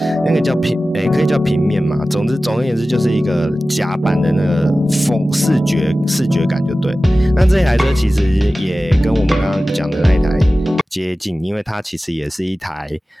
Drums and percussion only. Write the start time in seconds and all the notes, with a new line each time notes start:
7.04 kick, closed hi-hat
7.41 kick, closed hi-hat
7.66 closed hi-hat
7.79 cross-stick, closed hi-hat
8.18 closed hi-hat
8.41 closed hi-hat
8.55 closed hi-hat
8.92 kick, closed hi-hat
9.16 closed hi-hat
9.29 cross-stick, closed hi-hat
9.53 closed hi-hat
9.67 closed hi-hat
9.92 closed hi-hat
10.04 kick, closed hi-hat
10.41 kick, closed hi-hat
10.66 closed hi-hat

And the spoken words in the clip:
那个叫平，诶、可以叫平面嘛。总之，总而言之，就是一个甲板的那个风视觉视觉感就对。那这一台车其实也跟我们刚刚讲的那一台接近，因为它其实也是一台